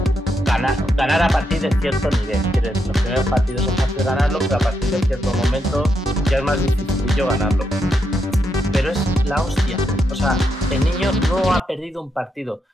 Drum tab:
HH |x--x--o--x--x--x--o--x--x--x--o--x--o--x--o--x--|x--x--o--x--x--o--o--x--x--x--o--x--x--x--o--x--|x--x--o--x--x--x--o--x--x--x--o--x--o--x--o--x--|x--x--o--x--x--o--o--x--x--x--o--x--x--x--o--x--|
CP |------------x-----------------------x-----------|------------x-----------------------x-----------|------------x-----------------------x-----------|------------x-----------------------x-----------|
SD |------r-----------r--------r-----------r--------|---r--------r-----------r-----------r--------r--|---------r-----------r--------r-----------r-----|r--------r-----------r-----------r--------r-----|
BD |o-----------o-----------o-----------o-----------|o-----------o-----------o-----------o-----------|o-----------o-----------o-----------o-----------|o-----------o-----------o-----------o-----------|

HH |x--x--o--x--x--x--o--x--x--x--o--x--o--x--o--x--|x--x--o--x--x--o--o--x--x--x--o--x--x--x--o--x--|x--x--o--x--x--o--o--x--x--x--o--x--o--x--o--x--|
CP |------------x-----------------------x-----------|------------x-----------------------x-----------|------------x-----------------------x-----------|
SD |------r-----------r--------r-----------r--------|---r--------r-----------r-----------r--------r--|---------r-----------r--------r-----o---o---o---|
BD |o-----------o-----------o-----------o-----------|o-----------o-----------o-----------o-----------|o-----------o-----------o-----------o-----------|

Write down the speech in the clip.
ganar, ganar a partir de cierto nivel. Quiero decir, los primeros partidos es fácil ganarlos, pero a partir de cierto momento ya es más difícil yo ganarlos. Pero es la hostia. O sea, el niño no ha perdido un partido.